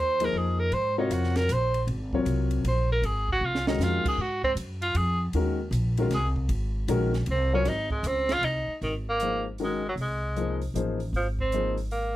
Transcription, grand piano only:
0.21 0.70 F3 medium
0.21 0.70 A#3 medium
0.21 0.70 D#4 medium
0.21 0.70 G#4 medium
0.21 0.70 C5 medium
0.98 1.47 C3 medium
0.98 1.47 F4 medium
0.98 1.47 F#4 medium
0.98 1.47 A#4 medium
0.98 1.47 C#5 medium
2.14 2.63 C3 medium
2.14 2.63 F#3 medium
2.14 2.63 F4 medium
2.14 2.63 A#4 medium
2.14 2.63 C#5 medium
3.68 4.17 D#3 medium
3.68 4.17 G#3 medium
3.68 4.17 C#4 medium
3.68 4.17 F#4 medium
3.68 4.17 A#4 medium
5.35 5.57 D#3 medium
5.35 5.58 G#3 medium
5.35 5.57 C#4 medium
5.35 5.58 F#4 medium
5.35 5.58 A#4 medium
5.98 6.10 D#3 medium
5.98 6.10 G#3 medium
5.98 6.10 C#4 medium
5.98 6.11 F#4 medium
5.98 6.11 A#4 medium
6.88 7.11 D#3 medium
6.88 7.11 G#3 medium
6.88 7.11 C#4 medium
6.88 7.11 F#4 medium
6.88 7.11 A#4 medium
7.53 7.65 F#3 medium
7.53 7.65 C4 medium
7.53 7.65 F4 medium
7.53 7.65 A#4 medium
7.53 7.65 C#5 medium
9.22 9.43 F3 medium
9.22 9.44 A#3 soft
9.22 9.44 D#4 soft
9.22 9.44 G#4 soft
9.22 9.44 C5 medium
9.60 9.82 D#3 medium
9.60 9.82 G#3 medium
9.60 9.82 C#4 medium
9.60 9.82 F#4 medium
9.60 9.82 A#4 medium
10.36 10.59 F3 medium
10.36 10.59 A#3 medium
10.36 10.59 D#4 medium
10.36 10.59 G#4 medium
10.36 10.59 C5 medium
10.75 10.97 F3 medium
10.75 10.97 A#3 medium
10.75 10.98 D#4 medium
10.75 10.98 G#4 medium
10.75 10.98 C5 medium
11.53 11.75 F3 medium
11.53 11.75 A#3 medium
11.53 11.75 D#4 medium
11.53 11.76 G#4 medium
11.53 11.76 C5 medium

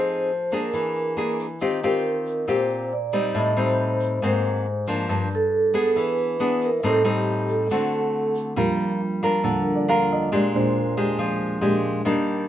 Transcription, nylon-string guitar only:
0.00 0.71 F3 medium
0.00 0.30 C4 soft
0.00 0.30 D#4 soft
0.00 0.30 G#4 medium
0.52 1.14 A#3 soft
0.52 1.14 D4 medium
0.52 1.14 G#4 medium
0.74 1.58 E3 medium
1.17 1.45 A#3 medium
1.17 1.45 D4 medium
1.17 1.45 G#4 medium
1.61 2.46 D#3 medium
1.61 1.79 C4 soft
1.61 1.79 F4 soft
1.61 1.79 G4 medium
1.83 2.45 C4 medium
1.83 2.45 F4 medium
1.83 2.45 G4 medium
2.48 3.33 A#2 medium
2.48 2.91 C4 soft
2.48 2.91 F4 soft
2.48 2.91 G4 medium
3.13 3.53 G3 medium
3.13 3.53 C4 medium
3.13 3.53 D#4 medium
3.35 4.20 A2 medium
3.56 4.18 G3 medium
3.56 4.19 C4 medium
3.56 4.19 D#4 medium
4.22 5.07 G#2 medium
4.22 4.65 F#3 soft
4.22 4.66 A#3 soft
4.22 4.66 C4 medium
4.88 5.27 F3 medium
4.88 5.28 A#3 medium
4.88 5.28 D4 medium
5.09 5.94 G2 medium
5.74 6.36 B3 medium
5.74 6.36 D4 medium
5.74 6.36 G#4 medium
5.96 6.81 E3 medium
6.40 6.69 B3 medium
6.40 6.69 D4 medium
6.40 6.69 G#4 medium
6.83 7.68 A2 medium
6.83 7.02 G3 medium
6.83 7.02 C4 medium
6.83 7.02 D#4 medium
7.04 7.67 G3 medium
7.04 7.67 C4 medium
7.04 7.67 D#4 medium
7.71 8.55 D3 medium
7.71 8.54 A3 soft
7.71 8.54 C4 soft
7.71 8.54 F#4 medium
8.56 9.42 G3 medium
8.56 9.00 D4 soft
8.56 9.00 F4 medium
8.56 9.01 A#4 medium
9.23 9.84 D4 medium
9.23 9.84 F4 medium
9.23 9.85 A#4 medium
9.44 10.29 D3 medium
9.88 10.28 D4 medium
9.88 10.28 F4 medium
9.88 10.29 A#4 medium
10.32 11.17 A#2 medium
10.32 10.93 G#3 soft
10.32 10.94 D4 medium
10.32 10.94 G4 medium
10.97 11.59 G#3 medium
10.97 11.59 D4 medium
10.97 11.59 G4 medium
11.19 12.03 F3 medium
11.61 12.02 G#3 medium
11.61 12.02 D4 soft
11.61 12.02 G4 medium
12.05 12.48 D#3 medium
12.05 12.48 G3 medium
12.05 12.48 A#3 medium
12.05 12.48 D4 medium

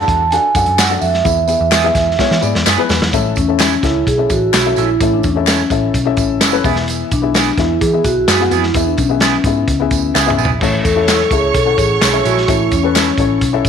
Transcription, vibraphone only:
0.00 0.32 A5 medium
0.31 0.80 G#5 loud
0.78 1.03 F#5 medium
1.01 2.38 E5 medium
3.37 3.85 C#4 medium
3.84 3.94 E4 medium
4.08 4.31 G#4 loud
4.31 4.79 F#4 loud
4.78 5.14 E4 loud
5.13 5.25 D4 medium
5.26 6.61 C#4 medium
7.12 7.60 D4 loud
7.58 7.82 E4 medium
7.81 8.05 G#4 loud
8.04 8.53 F#4 loud
8.51 8.87 E4 medium
8.85 8.97 D4 medium
8.97 10.34 C#4 medium
10.84 11.28 A4 loud
11.31 11.56 G#4 medium
11.55 11.79 A4 loud
11.78 12.21 G#4 loud
12.25 12.49 F#4 medium
12.73 13.68 C#4 medium

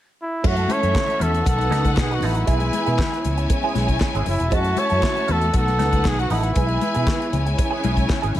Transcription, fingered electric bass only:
0.45 0.65 F#2 loud
0.83 0.93 F#2 loud
1.21 1.41 E2 medium
1.46 1.71 B1 loud
1.71 1.97 C#2 medium
1.97 2.18 B1 loud
2.22 2.43 A1 medium
2.48 2.69 B1 loud
2.87 2.97 B2 medium
3.25 3.45 C#2 loud
3.75 3.96 B1 medium
4.14 4.24 G#1 loud
4.26 4.37 F#1 medium
4.40 4.53 E1 medium
4.52 4.72 F#2 loud
4.91 5.01 F#2 loud
5.29 5.49 E2 loud
5.55 5.79 B1 loud
5.79 6.05 C#2 medium
6.05 6.26 B1 medium
6.30 6.51 A1 medium
6.56 6.77 B1 loud
6.96 7.05 B2 loud
7.33 7.53 C#2 loud
7.84 8.04 B1 medium
8.24 8.33 G#1 loud
8.35 8.40 F#1 medium

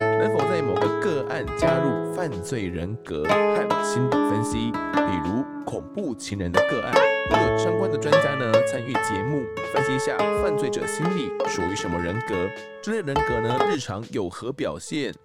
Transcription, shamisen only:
0.00 0.36 A4 medium
0.39 0.72 G#4 medium
0.76 0.82 G#4 soft
0.81 1.61 E4 medium
1.67 2.10 E4 soft
2.10 2.21 F4 soft
2.21 2.87 E4 soft
3.31 3.69 G#4 medium
3.71 4.09 E4 medium
4.12 4.90 D4 medium
4.97 6.12 D4 medium
6.57 6.92 D5 loud
6.96 7.32 C#5 medium
7.34 8.10 A4 medium
8.12 8.50 D5 medium
8.54 8.91 C#5 medium
8.95 9.74 A4 medium
9.76 10.16 A4 medium
10.19 10.73 G#4 medium
10.73 10.99 E4 medium
11.05 11.37 G#4 medium
11.40 11.44 C#5 soft
11.45 12.70 A4 soft
13.16 13.49 A4 medium
13.50 13.58 A4 soft
13.60 13.75 G#4 medium

